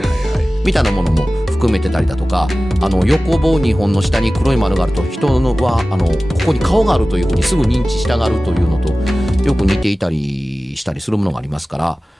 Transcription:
0.04 F#1 F#3 C#4 E4 A4 B4, kick, closed hi-hat, crash
0.24 A1 A4
0.35 F#1, kick
0.55 A1
0.65 F#1, closed hi-hat
0.72 F#1, kick, closed hi-hat
0.79 closed hi-hat
0.86 B4, clap, closed hi-hat
1.06 F#1, kick, closed hi-hat
1.17 B4, closed hi-hat
1.27 G1 A4
1.47 D2 G4, cross-stick, closed hi-hat
1.68 D3 B3 F#4, closed hi-hat
1.89 E4
1.99 B1, kick
2.09 B1
2.30 closed hi-hat
2.50 F#4, clap, closed hi-hat
2.71 B1, kick, closed hi-hat
2.76 closed hi-hat
2.81 G4, closed hi-hat
2.86 closed hi-hat
2.91 closed hi-hat
3.02 B1, kick, closed hi-hat
3.12 F#4, cross-stick, clap, closed hi-hat
3.32 F#1 F#3 C#4 E4 A4 B4, kick, closed hi-hat
3.53 A4
3.63 F#2, kick
3.94 F#2, closed hi-hat
4.01 F#1, kick, closed hi-hat
4.08 closed hi-hat
4.15 B4, clap, closed hi-hat
4.25 F#2
4.35 A1, kick, closed hi-hat
4.45 B4, closed hi-hat
4.56 A4
4.76 G1 G4, cross-stick, closed hi-hat
4.97 D2 G3 D4 F#4 B4, closed hi-hat
5.17 E4
5.28 G1, kick
5.38 G1
5.58 G2, cross-stick, closed hi-hat
5.69 G2, kick
5.79 F#4, clap, closed hi-hat
6.00 G1, kick, closed hi-hat
6.06 G4, closed hi-hat
6.13 closed hi-hat
6.20 closed hi-hat
6.30 G2, kick, closed hi-hat
6.41 F#4, cross-stick, clap, open hi-hat
6.51 A1
6.59 F#1 F#3 C#4 E4 A4 B4 C#5, kick, closed hi-hat
6.82 A1 A4
6.92 F#1, kick
7.13 A1
7.21 F#1 F#3 C#4 E4 A4, closed hi-hat
7.30 F#1, kick, closed hi-hat
7.36 closed hi-hat
7.43 B4, clap, closed hi-hat
7.64 F#1, kick, closed hi-hat
7.74 B4, closed hi-hat
7.84 G1 A4
8.05 D2 G4, cross-stick, closed hi-hat
8.23 B2 D3 B3 D4 F#4 C#5, closed hi-hat
8.46 E4
8.56 B1, kick
8.67 B1
8.86 B2 B3 D4 C#5, closed hi-hat
9.08 F#4, clap, closed hi-hat
9.28 B1, kick, closed hi-hat
9.33 closed hi-hat
9.39 G4, closed hi-hat
9.44 closed hi-hat
9.49 closed hi-hat
9.59 B1, kick, closed hi-hat
9.67 B2 B3 D4 F#4 C#5, cross-stick, clap, closed hi-hat

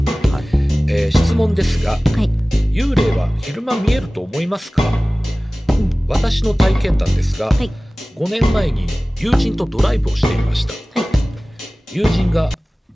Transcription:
0.06 cross-stick, closed hi-hat
0.24 kick, closed hi-hat
0.53 C#2
0.69 D2, closed hi-hat
0.97 closed hi-hat
1.15 E2, kick, cross-stick, closed hi-hat
1.60 E1, open hi-hat
1.89 closed hi-hat
2.06 A1, kick, closed hi-hat
2.51 G#1, closed hi-hat
2.80 closed hi-hat
2.97 A1, kick, cross-stick, closed hi-hat
3.43 closed hi-hat
3.70 cross-stick, closed hi-hat
3.88 kick, closed hi-hat
4.33 closed hi-hat
4.61 closed hi-hat
4.78 A1, kick, cross-stick, closed hi-hat
5.24 closed hi-hat
5.52 closed hi-hat
5.69 E1, kick, closed hi-hat
6.14 F#1, closed hi-hat
6.43 closed hi-hat
6.60 G#1, kick, cross-stick, closed hi-hat
6.89 G#1
7.06 F#1, closed hi-hat
7.33 closed hi-hat
7.51 kick, closed hi-hat
7.97 closed hi-hat
8.25 closed hi-hat
8.41 E1, kick, cross-stick, closed hi-hat
8.88 closed hi-hat
9.16 closed hi-hat
9.33 A1, kick, closed hi-hat
9.78 G#1, closed hi-hat
10.07 closed hi-hat
10.23 A1, kick, cross-stick, closed hi-hat
10.69 closed hi-hat
10.96 cross-stick, closed hi-hat
11.14 kick, closed hi-hat
11.59 closed hi-hat
11.87 closed hi-hat
12.04 A1, kick, cross-stick, closed hi-hat
12.51 closed hi-hat

